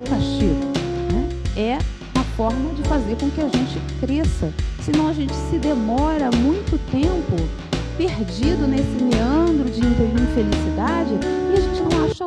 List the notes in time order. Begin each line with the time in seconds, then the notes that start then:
0.03 A1 G3 C#4 F4 A4 C5, ride
0.08 C#4
0.40 kick, ride
0.58 G3 C4 C#4 F4 C5, muted upright bass stroke
0.62 ride
0.75 C2 F4, snare, hi-hat pedal, ride
0.96 snare
1.10 kick, ride
1.30 ride
1.45 G1, kick, ride
1.80 kick, ride
2.01 snare
2.15 A1, snare, hi-hat pedal, ride
2.46 G3 C4 C#4 F4 C5, ride
2.82 D2 F#3 C#4 D4 E4 A4, kick, ride
3.19 ride
3.37 F#3 C#4 D4 E4 F4, muted upright bass stroke, ride
3.47 F#4
3.53 C#2, snare, hi-hat pedal, ride
3.75 snare
3.89 ride
4.08 ride
4.24 D2, kick, ride
4.59 kick, ride
4.79 snare
4.94 C#2, snare, hi-hat pedal, ride
5.27 F#3 C#4 D4 E4 A4, ride
5.61 B1 F#3 B3 C#4 D4 A4, ride
5.98 kick, ride
6.17 F#3 B3 C#4 D4 A4, muted upright bass stroke, ride
6.32 D2, snare, hi-hat pedal, ride
6.53 snare
6.67 kick, ride
6.88 snare
7.01 E2 F#3 B3 C#4 D4 G#4, kick, ride
7.38 kick, ride
7.59 snare
7.73 A#1 D4 B4, snare, hi-hat pedal, ride
7.94 F#4 D5
8.07 G#4 E5, ride
8.28 D4 B4, ride
8.41 A1 E3 A3 B3 C#4 G#4, kick, ride
8.77 ride
8.97 E3 B3 C#4 G#4, muted upright bass stroke, ride
9.11 B1 E3 A3, snare, hi-hat pedal, ride
9.33 snare
9.47 ride
9.67 ride
9.81 C#2 G#3 B3, kick, ride
10.15 A3 D#4, kick, ride
10.38 snare
10.52 D#2, snare, hi-hat pedal, ride
10.86 A3 B3 C#4 E4 F#4, ride
11.20 D2 D#3 A3 C4 D4 F#4, ride
11.56 kick, ride
11.75 D#3 A3 C4 D4 G#5, muted upright bass stroke, ride
11.90 C2 F#4 A4, snare, hi-hat pedal, ride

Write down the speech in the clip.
castigo, né? é uma forma de fazer com que a gente cresça. Senão a gente se demora muito tempo perdido nesse meandro de infelicidade e a gente não acha